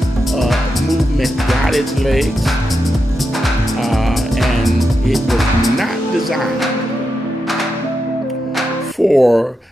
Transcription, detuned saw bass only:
0.02 0.32 A1 loud
0.41 0.47 A1 loud
0.75 1.06 E2 medium
1.14 1.20 A1 medium
1.63 1.69 A1 medium
1.97 2.27 A1 loud
2.36 2.42 A1 loud
2.70 3.01 E2 medium
3.09 3.16 A1 medium
3.58 3.64 A1 medium
3.92 4.23 A1 loud
4.31 4.38 A1 loud
4.66 4.96 E2 medium
5.04 5.11 A2 medium
5.53 5.59 E2 medium

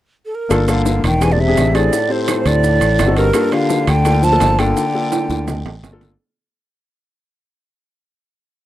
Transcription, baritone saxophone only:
0.68 1.03 D3 medium
1.04 1.24 D#3 medium
1.23 1.35 E3 medium
1.33 1.42 A#2 medium
1.40 1.76 C3 medium
1.75 2.11 A2 medium
2.11 2.46 A2 medium
2.46 3.17 A2 medium
3.17 3.54 G2 medium
3.53 3.87 D3 medium
3.87 4.25 D3 medium
4.23 4.61 F3 loud
4.59 5.84 D3 medium

